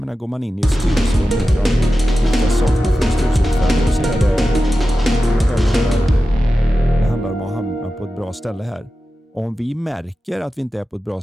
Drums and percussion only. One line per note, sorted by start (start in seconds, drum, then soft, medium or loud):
0.63 kick loud
0.63 closed hi-hat medium
0.71 snare medium
0.71 snare soft
0.80 closed hi-hat medium
0.88 snare soft
0.97 snare loud
0.97 closed hi-hat medium
0.97 closed hi-hat loud
1.05 snare medium
1.05 closed hi-hat soft
1.14 kick medium
1.14 closed hi-hat medium
1.14 open hi-hat medium
1.31 closed hi-hat medium
1.31 closed hi-hat loud
1.40 snare soft
1.40 closed hi-hat soft
1.48 kick loud
1.48 closed hi-hat medium
1.65 snare loud
1.65 closed hi-hat loud
1.65 closed hi-hat medium
1.73 snare soft
1.82 snare soft
1.82 closed hi-hat medium
1.82 open hi-hat medium
1.91 snare soft
1.99 closed hi-hat medium
2.08 snare medium
2.08 snare soft
2.16 closed hi-hat medium
2.25 snare medium
2.33 snare loud
2.33 closed hi-hat loud
2.42 snare medium
2.42 closed hi-hat soft
2.50 closed hi-hat medium
2.50 open hi-hat medium
2.67 kick loud
2.67 closed hi-hat medium
2.76 closed hi-hat soft
2.85 kick medium
2.85 closed hi-hat medium
2.93 closed hi-hat soft
3.01 snare loud
3.01 closed hi-hat medium
3.10 snare soft
3.19 snare soft
3.19 closed hi-hat medium
3.19 open hi-hat medium
3.36 kick loud
3.36 closed hi-hat medium
3.44 snare medium
3.44 snare soft
3.52 closed hi-hat medium
3.61 snare soft
3.69 snare loud
3.69 closed hi-hat medium
3.78 snare medium
3.78 closed hi-hat soft
3.87 kick medium
3.87 closed hi-hat medium
3.87 open hi-hat medium
4.04 closed hi-hat medium
4.12 snare soft
4.12 closed hi-hat soft
4.21 kick loud
4.21 closed hi-hat medium
4.38 snare loud
4.38 closed hi-hat medium
4.46 snare soft
4.55 snare soft
4.55 closed hi-hat medium
4.55 open hi-hat medium
4.63 snare soft
4.72 closed hi-hat medium
4.80 snare medium
4.80 snare soft
4.89 closed hi-hat medium
4.98 snare medium
5.06 snare loud
5.06 closed hi-hat medium
5.14 snare soft
5.14 closed hi-hat soft
5.23 closed hi-hat medium
5.23 open hi-hat medium
5.40 kick loud
5.40 closed hi-hat medium
5.49 closed hi-hat soft
5.57 kick medium
5.57 snare loud
5.57 closed hi-hat medium
5.65 snare loud
5.65 closed hi-hat medium
5.74 snare loud
5.74 closed hi-hat medium
5.82 snare soft
5.91 snare soft
5.91 closed hi-hat medium
5.91 open hi-hat medium
6.08 kick loud